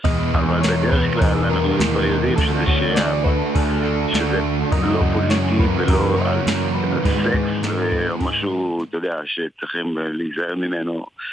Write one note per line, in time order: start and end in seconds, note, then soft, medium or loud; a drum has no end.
0.04 0.92 E2 medium
0.04 0.61 E2 medium
0.04 0.29 E2 medium
0.04 0.92 B2 medium
0.04 0.35 B2 loud
0.04 0.60 E3 medium
0.04 0.32 E3 loud
0.04 0.61 G#3 medium
0.04 0.62 B3 medium
0.04 0.63 G#4 medium
0.04 0.34 B4 medium
0.04 0.62 D#5 loud
0.04 kick loud
0.04 open hi-hat soft
0.34 1.08 E2 loud
0.34 0.63 B2 medium
0.34 0.63 E3 medium
0.34 0.62 G#4 medium
0.34 kick medium
0.61 1.79 E2 medium
0.61 1.52 B2 medium
0.61 0.93 E3 medium
0.61 1.49 E3 medium
0.61 0.93 G#3 medium
0.61 0.91 B3 medium
0.61 0.90 G#4 medium
0.61 0.91 A#4 medium
0.61 0.91 C#5 loud
0.61 snare loud
0.61 open hi-hat medium
0.90 1.50 B3 medium
0.90 1.48 G#4 medium
0.90 1.19 B4 medium
0.90 1.20 B4 medium
0.90 kick medium
0.94 1.51 E3 medium
0.94 1.50 G#3 medium
1.17 1.70 E2 loud
1.17 1.49 G#4 medium
1.17 2.38 A#4 loud
1.22 kick loud
1.22 open hi-hat medium
1.49 1.80 B2 medium
1.49 1.82 E3 medium
1.49 1.76 E3 medium
1.49 1.77 G#3 medium
1.49 1.78 B3 medium
1.49 1.79 G#4 medium
1.49 1.78 A#4 medium
1.77 2.29 D#2 medium
1.77 2.37 E2 medium
1.77 2.35 E3 medium
1.77 2.36 G#3 medium
1.77 2.36 B3 medium
1.77 2.37 G#4 medium
1.77 2.38 A#4 medium
1.77 open hi-hat medium
1.81 2.10 B2 medium
1.81 2.08 E3 medium
1.81 snare loud
2.09 2.37 B2 medium
2.09 2.36 E3 medium
2.36 2.63 D2 medium
2.36 2.94 D3 medium
2.36 2.96 D3 medium
2.36 2.95 A3 medium
2.36 2.69 A3 medium
2.36 2.96 D4 medium
2.36 2.98 F#4 medium
2.36 2.68 A4 medium
2.36 2.67 A4 medium
2.36 kick medium
2.36 open hi-hat medium
2.41 2.66 D4 medium
2.66 3.41 D2 medium
2.66 2.97 A3 medium
2.66 2.98 D4 medium
2.66 3.00 F#4 medium
2.66 2.96 C#5 medium
2.66 kick medium
2.95 3.54 D3 medium
2.95 4.12 D3 medium
2.95 3.26 A3 medium
2.95 3.85 A3 medium
2.95 3.25 D4 medium
2.95 3.24 F#4 medium
2.95 3.25 G#4 medium
2.95 3.26 D5 loud
2.95 snare loud
2.95 open hi-hat medium
3.00 3.83 D4 medium
3.24 3.85 A3 medium
3.24 3.84 D4 medium
3.24 3.83 F#4 medium
3.24 3.54 A4 medium
3.24 3.54 B4 medium
3.24 kick medium
3.54 4.04 D2 loud
3.54 3.83 G#4 medium
3.54 4.38 A4 medium
3.54 kick loud
3.54 open hi-hat medium
3.83 4.13 A3 medium
3.83 4.14 A3 medium
3.83 4.15 D4 medium
3.83 4.13 D4 medium
3.83 4.15 F#4 medium
3.83 4.12 A4 medium
4.13 4.62 D2 medium
4.13 4.70 D3 medium
4.13 4.70 A3 medium
4.13 4.43 A3 medium
4.13 4.70 D4 medium
4.13 4.41 D4 medium
4.13 4.74 F#4 medium
4.13 4.71 A4 medium
4.13 snare loud
4.13 open hi-hat medium
4.42 4.71 A3 medium
4.42 4.69 D4 medium
4.72 5.59 F#2 medium
4.72 5.30 F#2 loud
4.72 4.96 F#2 medium
4.72 5.59 C#3 loud
4.72 5.03 C#3 medium
4.72 5.28 E3 medium
4.72 5.01 F#3 loud
4.72 5.30 A#3 loud
4.72 5.31 C#4 loud
4.72 5.32 F#4 loud
4.72 5.01 A#4 medium
4.72 5.32 D#5 loud
4.72 kick medium
4.72 open hi-hat soft
5.01 5.74 F#2 medium
5.01 5.32 C#3 medium
5.01 5.34 F#3 medium
5.01 5.33 F#4 medium
5.01 kick medium
5.30 6.45 F#2 medium
5.30 6.19 C#3 medium
5.30 5.60 E3 medium
5.30 5.60 A#3 medium
5.30 5.59 C#4 medium
5.30 5.58 F#4 medium
5.30 5.59 G#4 medium
5.30 5.61 C#5 loud
5.30 snare loud
5.30 open hi-hat medium
5.34 6.17 F#3 medium
5.59 6.18 E3 medium
5.59 6.17 A#3 medium
5.59 6.16 C#4 medium
5.59 6.16 F#4 medium
5.59 5.88 A#4 medium
5.59 5.91 B4 medium
5.59 kick medium
5.88 6.37 F#2 loud
5.88 7.37 F#4 medium
5.88 6.20 A#4 loud
5.88 kick loud
5.88 open hi-hat medium
6.16 6.44 E3 medium
6.16 6.48 F#3 medium
6.16 6.45 A#3 medium
6.16 6.46 C#4 medium
6.16 6.47 F#4 medium
6.16 6.46 A#4 medium
6.16 6.76 C#5 loud
6.20 6.46 C#3 medium
6.46 7.02 F#2 medium
6.46 6.95 F#2 medium
6.46 6.77 C#3 medium
6.46 7.02 E3 medium
6.46 6.75 F#3 medium
6.46 7.03 A#3 medium
6.46 7.03 C#4 medium
6.46 7.06 F#4 medium
6.46 7.05 A#4 medium
6.46 snare loud
6.46 open hi-hat medium
6.74 7.04 C#3 medium
6.74 7.07 F#3 medium
6.74 8.78 B4 loud
7.04 7.91 G#2 medium
7.04 7.60 G#2 medium
7.04 7.29 G#2 medium
7.04 7.91 D#3 medium
7.04 7.35 D#3 loud
7.04 7.62 G#3 medium
7.04 7.32 G#3 loud
7.04 7.63 B3 medium
7.04 7.64 D#4 loud
7.04 7.64 G#4 medium
7.04 7.34 B4 loud
7.04 kick medium
7.04 open hi-hat medium
7.34 8.07 G#2 medium
7.34 7.61 D#3 medium
7.34 7.63 G#3 medium
7.34 7.62 G#4 medium
7.34 kick medium
7.61 8.77 G#2 medium
7.61 8.51 D#3 medium
7.61 7.93 G#3 medium
7.61 8.49 G#3 medium
7.61 7.92 B3 medium
7.61 7.92 D#4 medium
7.61 7.91 A#4 medium
7.61 snare loud
7.61 open hi-hat medium
7.65 7.91 G#4 medium
7.92 8.51 G#3 medium
7.92 8.50 B3 medium
7.92 8.49 D#4 medium
7.92 8.48 G#4 medium
7.92 8.21 B4 medium
7.92 kick medium
8.21 8.69 G#2 loud
8.21 8.49 G#4 medium
8.21 kick loud
8.21 open hi-hat medium
8.49 8.78 D#3 medium
8.49 8.80 G#3 medium
8.49 8.77 G#3 medium
8.49 8.78 B3 medium
8.49 8.78 D#4 medium
8.49 8.80 G#4 medium
8.49 8.77 A#4 medium
8.78 9.32 G#2 medium
8.78 9.27 G#2 loud
8.78 9.09 D#3 medium
8.78 9.32 G#3 medium
8.78 9.06 G#3 medium
8.78 9.32 B3 medium
8.78 9.32 D#4 medium
8.78 9.32 G#4 medium
8.78 9.32 A#4 medium
8.78 snare loud
8.78 open hi-hat medium
9.08 9.32 D#3 medium
9.08 9.32 G#3 medium